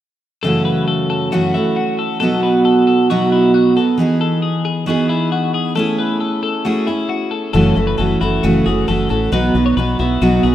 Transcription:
0.43 F#2 C#3 E3 A3 C#4 F#4 A4
0.65 B4
0.88 A4
1.10 A4
1.32 F#2 C#3 E3 A3 C#4 F#4
1.54 E3 A3 C#4 E4 F#4
1.76 F#4
1.99 A4
2.20 B2 F#3 B3 D#4 F#4 A4
2.43 B4
2.65 A4
2.87 A4
3.10 B2 F#3 B3 D#4 F#4
3.32 E4
3.54 F#4
3.76 B3 D#4 F#4 A4
3.98 E3 B3 D#4 G#4
4.21 A4
4.42 G#4
4.65 G#4
4.86 E3 B3 D#4 F#4 G#4
5.09 E4
5.32 F#4
5.54 G#4
5.75 A3 C#4 E4 G#4 A4
5.99 B4
6.20 A4
6.43 A4
6.65 A3 C#4 E4 F#4 G#4
6.87 C#4 E4 G#4
7.09 F#4
7.31 A4
7.53 F#1 F#2 C#3 E3 A3 C#4 F#4 A4
7.75 F#1 E3 A3 C#4 F#4
7.87 B4
7.97 F#1 E3 A3 C#4 F#4 A4
8.21 F#1 E3 A3 C#4 E4 F#4
8.43 F#1 F#2 C#3 E3 A3 C#4 F#4
8.65 F#1 E3 A3 C#4 F#4 G#4
8.88 F#1 E3 A3 C#4 F#4 A4
9.09 A1 E3 A3 C#4 F#4 A4
9.32 B1 B2 F#3 B3 D#4 F#4 B4
9.55 B1 B3 D#4 F#4
9.66 C#5
9.77 B1 F#3 B3 D#4 F#4 B4
9.99 B1 B3 D#4 E4 F#4
10.21 B1 B2 F#3 B3 D#4 F#4
10.43 B1 B3 D#4 F#4 G#4

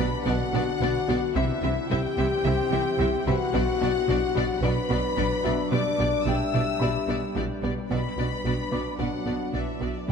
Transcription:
Already playing: D3 D4 G4 B4 F#5 A5 B5
0.00 B2 D4 F#4 B4
0.26 B1 B2 B3 D4 F#4 D5 F#5
0.53 B1 B2 B3 D4 F#4 D5
0.81 B1 B2 D4 F#4 B4 D5
1.08 B1 B2 B3 D4 F#4 D5
1.36 C2 C3 E3 C4 E4 G4 C5 E5
1.62 C2 C3 E3 C4 E4 E5
1.89 C2 C3 C4 E4 G4 E5 G5
2.17 C2 C3 C4 E4 E5
2.44 C2 C3 C4 E4 E5
2.71 C2 C3 G3 C4 E4 E5
2.98 C2 C3 C4 E4 E5
3.26 C2 C3 G3 C4 E4 F#4 B4 E5 F#5 B5
3.53 B1 B2 F#3 B3 D4 F#4 B4 D5
3.81 B1 B2 D4 F#4 D5
4.08 B1 B2 D4 F#4 D5
4.35 B1 B2 D4 F#4 B4 D5
4.62 B1 B2 B3 D4 F#4 B4 D5 B5
4.90 B1 B2 B3 D4 F#4 D5
5.16 B1 B2 D4 F#4 B4 D5
5.44 B1 B2 B3 D4 F#4 D5 E5
5.72 B1 B2 G3 D4 G4 D5 D6
5.99 B1 B2 B3 D4 G4 D5
6.25 B1 B2 D4 G4 D5 E5 G5 E6
6.53 B1 B2 D4 E4 G4 D5
6.79 B1 B2 G3 D4 G4 D5 B5
7.08 B1 B2 B3 D4 G4 D5
7.35 B1 B2 D4 E4 G4 D5
7.63 B1 B2 B3 D4 G4 D5
7.90 B1 B2 F#3 B3 D4 F#4 B4 D5 B5
8.18 B1 B2 D4 F#4 D5
8.44 B1 B2 D4 F#4 D5
8.72 B1 B2 D4 F#4 B4 D5 D6
8.99 B1 B2 B3 D4 F#4 D5 F#5
9.26 B1 B2 B3 D4 F#4 D5
9.54 B1 B2 D4 E4 F#4 B4 D5 E5
9.81 B1 B2 B3 D4 F#4 D5
9.96 D4 D5
10.08 C2 C3 E4

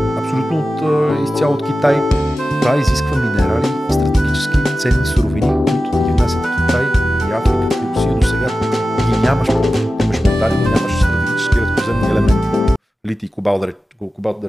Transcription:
Already playing: A2 E3 A3 C4 E4 G4 A4
0.48 G4
0.85 F#4
1.09 A2 C#4 E4 G4 A4
1.34 C#4 E4 G4 A4
1.62 A4
1.85 C#4 E4 G4 A4
2.10 D2 D3 A3 C4 D4 F#4 A4, kick, crash
2.37 C5, closed hi-hat
2.51 D3, closed hi-hat
2.62 snare, closed hi-hat
2.87 D2, kick, closed hi-hat
3.13 B4, closed hi-hat
3.38 E2 C4 D4 F#4 A4, kick, closed hi-hat
3.64 snare, closed hi-hat
3.89 D2 D3 G3 B3 D4 E4 G4, closed hi-hat
4.15 D2 B4, kick, closed hi-hat
4.28 closed hi-hat
4.40 closed hi-hat
4.54 D3, kick, closed hi-hat
4.65 snare, closed hi-hat
4.91 D2, kick, closed hi-hat
5.16 D2, kick, closed hi-hat
5.41 D2 B3 D4 E4 F#4, closed hi-hat
5.49 G4
5.67 D3 G4, snare, closed hi-hat
5.93 E2 E3 B3 E4 F#4 G4 F#5, closed hi-hat
6.07 D#2
6.18 E1 A4, kick, closed hi-hat
6.32 closed hi-hat
6.44 B4, closed hi-hat
6.58 E2, closed hi-hat
6.69 snare, clap, closed hi-hat, tambourine
6.94 E1, kick, closed hi-hat
7.20 A4, closed hi-hat
7.45 F#1 B3 E4 F#4 G4, kick, closed hi-hat
7.71 G4, snare, clap, closed hi-hat, tambourine
7.96 A1 A2 A3 C4 E4 G4 A4, closed hi-hat
8.22 A1 B4, kick, snare
8.47 A4, snare
8.61 A2, snare
8.73 snare, clap
8.98 A1, snare
9.12 snare
9.23 A1, snare
9.48 A1 C4 E4 G4 G#4, snare
9.55 A4
9.63 snare
9.74 A2, snare, clap
10.00 A1, snare
10.14 D#1, snare
10.24 E1 B2 E3 G3 B3 D4 E4 G4 D5, kick, crash
10.49 B2 G3 D4 E4 G4, closed hi-hat
10.64 G1 C5, closed hi-hat
10.76 snare, clap, closed hi-hat, tambourine
10.90 E1
11.01 E2 B4, kick, closed hi-hat
11.27 closed hi-hat
11.52 E1, kick, closed hi-hat
11.77 C5, snare, clap, closed hi-hat, tambourine
11.92 G1
12.02 A1 A2 G3 A3 C4 E4 G4, closed hi-hat
12.18 G#1
12.28 A1 A4, kick, closed hi-hat
12.43 closed hi-hat
12.52 G3 A3 C4 E4 G4, closed hi-hat
12.68 A2, kick, closed hi-hat

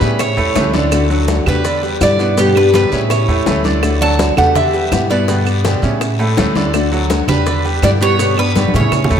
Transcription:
Already playing: D4 B4
0.01 A2 C#3 G3 B3 C#4 E4 G4, high bongo, high conga, short guiro, maracas
0.19 E4 C#5, muted nylon-string guitar stroke, high bongo, high conga, long guiro, claves, maracas
0.37 E2 A2 A3 A4, high bongo, high conga, maracas
0.55 D2 A2 E3 G3 A3 C#4 E4 A4, high bongo, low bongo, high conga, short guiro, maracas
0.73 D3 G3 C#4 D4 E4 D5, high bongo, high conga, short guiro, maracas
0.92 D3 A3 D4 F#4, high bongo, long guiro, claves, maracas
1.10 F#3 A3 D4 F#4 A4, high conga, maracas
1.28 D3 A3 D4 F#4, high bongo, high conga, short guiro, maracas
1.46 E2 G3 A3 D4 F#4 G4 B4, high conga, low conga, short guiro, claves, maracas
1.64 D3 D4 D5, muted nylon-string guitar stroke, high bongo, high conga, long guiro, maracas
1.83 G3 G4 B4, high bongo, high conga, maracas
2.01 G2 B2 D3 G3 B3 E4 G4 D5, high bongo, low bongo, high conga, short guiro, claves, maracas
2.19 B2 G3 B3 E4 B4, high bongo, short guiro, maracas
2.37 B2 D3 G3 B3 G4 B4, high bongo, high conga, long guiro, maracas
2.56 G3 B3 D4 G4 B4, high conga, claves, maracas
2.74 B2 D3 G3 B3 D4 G4 B4, high bongo, high conga, short guiro, maracas
2.92 A2 C#3 G3 B3 C#4 E4 G4, high bongo, high conga, short guiro, maracas
3.10 E4 C#5, muted nylon-string guitar stroke, high bongo, high conga, long guiro, claves, maracas
3.28 E2 A2 A3 A4, high bongo, high conga, maracas
3.46 D2 A2 E3 G3 A3 C#4 E4 A4, high bongo, low bongo, high conga, short guiro, maracas
3.64 D3 G3 C#4 D4 E4 D5, high bongo, high conga, short guiro, maracas
3.83 D3 A3 D4 F#4, high bongo, high conga, long guiro, claves, maracas
4.01 F#3 A3 D4 F#4 A4 D5 A5, high conga, maracas
4.19 D3 A3 D4 F#4, high bongo, high conga, short guiro, maracas
4.37 E2 G3 A3 D4 F#4 G4 A4 B4 F#5, high bongo, high conga, low conga, short guiro, claves, maracas
4.55 D3 D4 G4 D5 E5, muted nylon-string guitar stroke, high bongo, high conga, low conga, long guiro, maracas
4.73 G3 G4 B4, high bongo, high conga, maracas
4.92 G2 B2 D3 G3 B3 E4, high bongo, low bongo, high conga, short guiro, claves, maracas
5.10 B2 G3 B3 E4 G4 B4 D5, high bongo, high conga, short guiro, maracas
5.28 B2 D3 G3 B3 G4 B4, high bongo, high conga, long guiro, maracas
5.46 G3 B3 G4, high conga, claves, maracas
5.64 B2 D3 G3 B3 D4 G4, high bongo, high conga, short guiro, maracas
5.82 A2 C#3 G3 B3 C#4 E4 G4, high bongo, high conga, short guiro, maracas
6.01 muted nylon-string guitar stroke, high bongo, high conga, long guiro, claves, maracas
6.19 A2 A3 A4, high bongo, high conga, maracas
6.37 D2 A2 E3 G3 A3 C#4 E4 A4, high bongo, low bongo, high conga, short guiro, maracas
6.55 D3 G3 C#4 D4 E4 D5, high bongo, high conga, short guiro, maracas
6.73 D3 A3 D4 F#4, high bongo, high conga, long guiro, claves, maracas
6.92 F#3 A3 D4 F#4 A4, high conga, maracas
7.10 D3 A3 D4 F#4, high bongo, high conga, short guiro, maracas
7.28 E2 G3 A3 D4 F#4 G4 B4, high bongo, high conga, low conga, short guiro, claves, maracas
7.46 D3 D4 D5, muted nylon-string guitar stroke, high bongo, long guiro, maracas
7.65 G3 G4 B4, high bongo, high conga, maracas
7.82 G2 B2 D3 G3 B3 E4 G4 D5, high bongo, low bongo, high conga, short guiro, claves, maracas
8.01 B2 G3 B3 E4 G4 B4 C#5, high bongo, high conga, short guiro, maracas
8.19 B2 D3 G3 B3 G4 B4, high bongo, high conga, long guiro, maracas
8.37 G3 B3 D4 G4 B4, high conga, claves, maracas
8.55 B2 D3 G3 B3 D4 G4, high bongo, high conga, short guiro, maracas
8.68 high conga
8.74 A2 C#3 G3 B3 C#4 E4 G4 C#5, high bongo, short guiro, maracas
8.80 low conga
8.92 muted nylon-string guitar stroke, high bongo, low conga, long guiro, claves, maracas
9.04 low conga
9.10 E2 A2 A3 A4, high bongo, maracas

